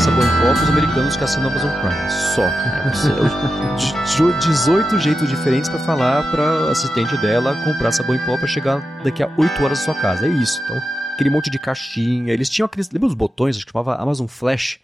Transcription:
Already playing: E1 E2 E3 G3 D4 E5 A6
0.20 E1 E4 G6, closed hi-hat
0.54 A1 G3 G6, closed hi-hat
0.88 G1 G3 G5
1.22 G3 E6
1.57 B3 F#6
1.90 A4 G5
2.24 D4 G6
2.58 G3 F#6
2.93 G1 G3 D5 E6
3.26 G3 D6
3.61 B3 A6
3.94 A4 E5
4.28 D4 G6
4.62 G3 G6
4.95 E2
5.00 F#5
5.30 E3
5.64 G3
5.99 G4 E5
6.34 D4
6.70 E3
7.05 E2 G5
7.42 E3
7.80 G3
8.19 G4
8.58 D4
9.00 E3
9.39 G3 B3 D4 A4 G5

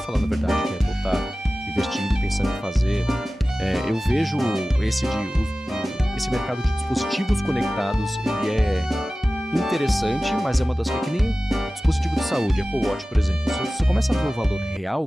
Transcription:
Already playing: D5 D6
0.15 D2, kick, snare
0.31 snare
0.47 G3 A#3 D4 D#5, snare
0.65 D5, snare
0.80 G1 F#5, kick, crash
1.12 G3 A#3 D4, snare
1.34 G5
1.45 D2, kick
1.77 G3 A#3 C4, snare
1.84 A5
1.95 snare
2.10 G1, kick
2.15 G5
2.43 G3 A#3 D4 D#5, snare
2.63 D5
2.75 A#1 D5, kick
2.93 snare
3.07 G3 A#3 D4, snare
3.25 snare
3.41 C2 F#5, kick
3.73 G3 C4 D#4, snare
3.78 G5
3.93 A5
4.06 G2, kick
4.10 G5
4.22 snare
4.38 G3 C4 D#4, snare
4.42 D#5
4.54 D5, snare
4.70 C2, kick
4.75 C5
4.87 snare
5.03 G3 C4 D#4, snare
5.35 D2, kick
5.67 G3 C4 D#4, snare
5.72 D#5
5.84 snare
5.88 D5
6.00 G1 F#4 F#5, kick
6.06 G4
6.13 F#4
6.32 G3 A#3 D4, snare
6.49 G4 G5
6.64 D2, kick
6.81 snare
6.96 G3 A#3 D4 G4 G5, snare
7.03 A4
7.09 G4, snare
7.15 F#5
7.27 G1 G4, kick, snare
7.33 G5
7.45 snare
7.61 G3 A#3 D4, snare
7.71 A#4
7.78 A4 A5
7.94 A1, kick
8.26 G3 A#3 D4 D#4 D#5, snare
8.42 D4 D5, snare
8.57 D2 F#4 F#5, kick
8.74 snare
8.90 F#3 A3 D4, snare
9.10 G5
9.15 F#5
9.23 D2 G4 G5, kick
9.55 F#3 A3 D4 A5, snare
9.72 G4, snare
9.76 G5
9.87 G1, kick, snare
10.21 G3 A#3 D4, snare
10.37 snare
10.54 D2, kick, snare
10.86 G3 A#3 C4 D#5, snare
11.02 D5, snare
11.19 G1 F#5, kick
11.51 G3 A#3 D4, snare
11.69 G5
11.75 F#5
11.84 D2 G5, kick
12.00 snare
12.16 G3 A#3 D4 A5, snare
12.33 snare
12.50 G1 G5, kick
12.82 G3 A#3 D4 D#5, snare
13.02 D5
13.15 D2 D5, kick
13.47 G3 A#3 D4 F#5, snare
13.64 G5, snare
13.80 C2 D#5, kick
14.11 G3 C4 D#4, snare
14.30 D5
14.44 G2, kick

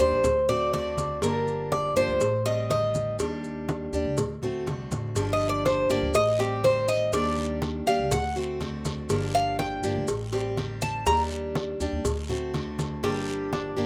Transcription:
0.00 D#2 G3 D4 G4 C5, high conga
0.11 A#1
0.23 D2, muted steel-string acoustic guitar stroke, cowbell, high conga, low conga, maracas
0.48 A3 C4 F#4 D5, high conga, low conga, maracas
0.73 D3 A3 C4 F#4 D5, cowbell, high conga, maracas
0.97 cowbell, high conga, maracas
1.22 G1 D3 F3 A#3 D4 G4 A#4, cowbell, high conga, maracas
1.47 high conga, maracas
1.72 D5, cowbell, high conga, maracas
1.96 G1 F3 A#3 D4 G4 C5, high conga, maracas
2.08 D2
2.20 A1, muted steel-string acoustic guitar stroke, cowbell, high conga, maracas
2.45 G3 C4 G4 D#5, cowbell, high conga, maracas
2.70 D#3 G3 C4 G4 D#5, cowbell, high conga, maracas
2.95 high conga, maracas
3.19 D#2 D#3 G3 D4 G4, cowbell, high conga, maracas
3.44 high conga, maracas
3.69 cowbell, high conga, maracas
3.93 D#2 G3 D4 G4, high conga, maracas
4.05 C#2
4.17 D2, muted steel-string acoustic guitar stroke, cowbell, high conga, low conga, maracas
4.42 D2 A3 C4 F#4, high conga, low conga, maracas
4.66 C2 D3 A3 C4 F#4, cowbell, high conga, maracas
4.91 A1, cowbell, high conga, maracas
5.15 G1 D3 F3 A#3 D4 G4, cowbell, high conga, long guiro, maracas
5.33 D#5
5.41 high conga, maracas
5.49 D5
5.65 C5, cowbell, high conga, short guiro, maracas
5.89 G1 F3 A#3 D4 G4 D5, high conga, short guiro, maracas
6.02 D2
6.14 A1 D#5, muted steel-string acoustic guitar stroke, cowbell, high conga, long guiro, maracas
6.39 G3 C4 G4, cowbell, high conga, maracas
6.64 D#3 G3 C4 G4 C5, cowbell, high conga, short guiro, maracas
6.88 D#5, short guiro, maracas
7.12 D#2 D#3 G3 D4 G4 D5, cowbell, high conga, long guiro, maracas
7.38 high conga, maracas
7.62 cowbell, high conga, short guiro, maracas
7.86 D#2 G3 D4 G4 F5, high conga, short guiro, maracas
7.99 C#2
8.11 D2 F#5, muted steel-string acoustic guitar stroke, cowbell, high conga, low conga, long guiro, maracas
8.36 A3 C4 F#4, high conga, maracas
8.61 D3 A3 C4 F#4, cowbell, high conga, short guiro, maracas
8.85 cowbell, high conga, short guiro, maracas
9.09 G1 D3 F3 A#3 D4 G4, cowbell, high conga, long guiro, maracas
9.34 F5, high conga, maracas
9.59 G5, cowbell, high conga, short guiro, maracas
9.83 G1 F3 A#3 D4 G4, high conga, short guiro, maracas
9.96 D2
10.08 A1, muted steel-string acoustic guitar stroke, cowbell, high conga, long guiro, maracas
10.32 G3 C4 G4, cowbell, high conga, maracas
10.57 D#3 G3 C4 G4, cowbell, high conga, short guiro, maracas
10.82 A5, high conga, short guiro, maracas
11.06 D#2 D#3 G3 D4 G4 A#5, cowbell, high conga, long guiro, maracas
11.31 high conga, maracas
11.55 cowbell, high conga, short guiro, maracas
11.80 D#2 G3 D4 G4, high conga, short guiro, maracas
11.92 D#2
12.04 D2, muted steel-string acoustic guitar stroke, cowbell, high conga, low conga, long guiro, maracas
12.29 A3 C4 F#4, high conga, low conga, maracas
12.54 D3 A3 C4 F#4, cowbell, high conga, short guiro, maracas
12.79 cowbell, high conga, short guiro, maracas
13.03 G1 D3 F3 G3 A#3 D4 G4, cowbell, high conga, long guiro
13.28 high conga
13.53 D4, cowbell, high conga, short guiro
13.76 G1 F3 A#3 D4 G4, high conga, short guiro

